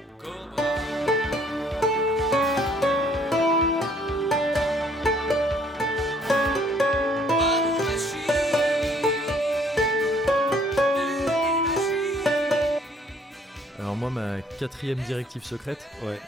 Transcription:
0.58 1.06 D4 medium
1.08 1.32 A4 medium
1.33 1.81 D5 medium
1.82 2.30 A4 medium
2.32 2.56 C#4 medium
2.57 2.81 G4 medium
2.82 3.30 C#4 medium
3.32 3.80 E4 medium
3.81 4.29 G4 medium
4.31 4.54 D4 medium
4.55 5.04 D4 medium
5.05 5.29 A4 medium
5.30 5.78 D5 medium
5.80 6.28 A4 medium
6.30 6.54 C#4 medium
6.55 6.79 G4 medium
6.80 7.28 C#4 medium
7.29 7.77 E4 medium
7.79 8.27 G4 medium
8.29 8.52 D4 medium
8.53 9.01 D4 medium
9.03 9.27 A4 medium
9.28 9.76 D5 medium
9.77 10.26 A4 medium
10.28 10.51 C#4 medium
10.52 10.76 G4 medium
10.77 11.25 C#4 medium
11.27 11.75 E4 medium
11.76 12.25 G4 medium
12.26 12.50 D4 medium
12.51 12.79 D4 medium

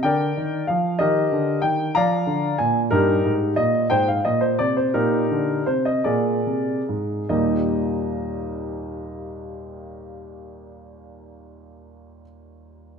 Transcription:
0.03 0.29 D3 soft
0.03 0.64 A#4 medium
0.03 0.64 D5 medium
0.03 0.63 G5 medium
0.37 0.62 D#3 soft
0.67 0.94 F3 soft
0.67 0.99 F5 medium
0.99 1.25 D#3 medium
0.99 1.60 G4 medium
0.99 1.60 A#4 medium
0.99 1.59 D#5 medium
1.32 1.57 D3 soft
1.62 1.89 D#3 soft
1.62 1.95 G5 medium
1.95 2.21 F3 soft
1.95 2.56 D5 medium
1.95 2.56 F5 medium
1.95 2.55 A#5 medium
2.27 2.53 D3 soft
2.58 2.86 A#2 soft
2.58 2.78 G#5 medium
2.91 3.18 G2 medium
2.91 3.54 D#4 medium
2.91 3.54 G4 medium
2.91 3.30 A#4 medium
3.25 3.52 G#2 soft
3.56 3.84 A#2 soft
3.56 3.87 D#5 medium
3.90 4.18 G#2 soft
3.90 4.06 C5 medium
3.90 4.07 G5 medium
4.08 4.25 F5 medium
4.25 4.52 A#2 soft
4.25 4.42 D#5 medium
4.41 4.59 C5 medium
4.59 4.88 C3 soft
4.59 4.76 D5 medium
4.77 4.94 C5 medium
4.94 5.23 A#2 soft
4.94 5.63 D#4 soft
4.94 5.63 G4 medium
4.94 5.67 A#4 medium
5.31 5.60 D3 soft
5.66 5.98 C3 soft
5.66 5.86 C5 medium
5.85 6.05 D#5 medium
6.04 6.38 A#2 soft
6.04 7.27 G#4 soft
6.04 7.27 A#4 soft
6.04 6.80 D5 medium
6.46 6.80 C3 soft
6.89 7.23 G#2 soft
7.29 12.22 D#2 soft
7.29 12.22 A#2 soft
7.29 12.22 G3 soft
7.29 12.22 A#3 soft
7.29 12.23 D#4 soft
7.29 12.23 G4 soft
7.29 12.22 D#5 soft

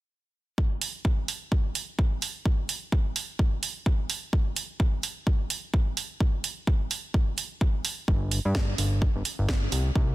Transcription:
0.58 kick loud
0.81 open hi-hat loud
1.05 kick loud
1.28 open hi-hat loud
1.52 kick loud
1.75 open hi-hat loud
1.99 kick loud
2.22 open hi-hat loud
2.45 kick loud
2.69 open hi-hat loud
2.92 kick loud
3.16 open hi-hat loud
3.39 kick loud
3.63 open hi-hat loud
3.86 kick loud
4.10 open hi-hat loud
4.33 kick loud
4.56 open hi-hat loud
4.80 kick loud
5.03 open hi-hat loud
5.27 kick loud
5.50 open hi-hat loud
5.74 kick loud
5.97 open hi-hat loud
6.20 kick loud
6.44 open hi-hat loud
6.67 kick loud
6.91 open hi-hat loud
7.14 kick loud
7.38 open hi-hat loud
7.61 kick loud
7.85 open hi-hat loud
8.08 8.40 G1 loud
8.08 kick loud
8.31 open hi-hat loud
8.45 8.75 G2 loud
8.55 kick loud
8.55 snare loud
8.78 9.10 G1 medium
8.78 open hi-hat loud
9.02 kick loud
9.16 9.23 G1 medium
9.25 open hi-hat loud
9.39 9.68 G1 medium
9.49 kick loud
9.49 snare loud
9.72 9.91 C2 medium
9.72 open hi-hat loud
9.96 10.14 C2 loud
9.96 kick loud

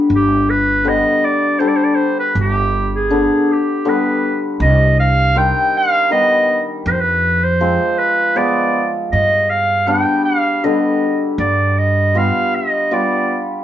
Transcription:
0.00 0.15 D3 medium
0.00 0.15 G3 medium
0.10 1.00 G1 loud
0.16 0.51 G4 loud
0.50 0.90 B4 loud
0.84 1.59 D3 medium
0.84 1.59 G3 medium
0.84 1.23 B3 medium
0.84 1.26 D#5 loud
1.24 1.61 D5 loud
1.59 3.09 D3 medium
1.59 3.15 G3 medium
1.59 1.98 D4 medium
1.59 1.70 C5 medium
1.68 1.78 D5 medium
1.76 1.86 C5 medium
1.84 1.97 D5 medium
1.95 2.18 C5 medium
2.20 2.36 B4 medium
2.35 3.25 G1 loud
2.41 2.91 G4 loud
2.95 3.54 G#4 medium
3.10 3.84 D3 medium
3.10 3.48 B3 medium
3.10 3.48 D4 medium
3.52 3.90 G4 medium
3.85 4.65 D3 medium
3.85 4.65 G3 medium
3.85 4.23 B3 medium
3.85 4.43 B4 medium
4.60 5.50 C2 loud
4.60 4.96 D#5 loud
5.00 5.39 F5 loud
5.35 6.10 D#3 medium
5.35 6.10 G3 medium
5.35 5.73 C4 medium
5.35 5.79 G5 loud
5.77 6.11 F5 loud
6.10 6.91 D#3 medium
6.10 6.91 G3 medium
6.10 6.49 B3 medium
6.10 6.64 D#5 loud
6.86 7.76 F2 loud
6.86 6.94 B4 medium
6.92 7.02 C5 medium
7.01 7.46 B4 loud
7.44 8.00 C5 loud
7.60 8.35 F3 medium
7.60 8.34 G#3 medium
7.60 7.99 C4 medium
7.99 8.38 B4 loud
8.35 9.18 F3 medium
8.35 9.18 G#3 medium
8.35 8.74 B3 medium
8.35 8.94 D5 medium
9.12 10.03 G2 loud
9.12 9.51 D#5 loud
9.50 9.89 F5 loud
9.87 10.63 G3 medium
9.87 10.26 B3 medium
9.87 10.26 D4 medium
9.87 10.24 G5 loud
10.25 10.66 F5 loud
10.64 13.63 D3 medium
10.64 12.13 G3 medium
10.64 11.02 B3 medium
10.64 11.21 D#5 medium
11.38 12.30 G2 loud
11.38 11.80 D5 loud
11.78 12.19 D#5 medium
12.15 12.90 G3 medium
12.15 12.53 B3 medium
12.15 12.53 F4 medium
12.15 12.57 F5 medium
12.55 12.95 D#5 loud
12.91 13.63 G3 medium
12.91 13.29 B3 medium
12.91 13.29 F4 medium
12.91 13.49 D5 medium

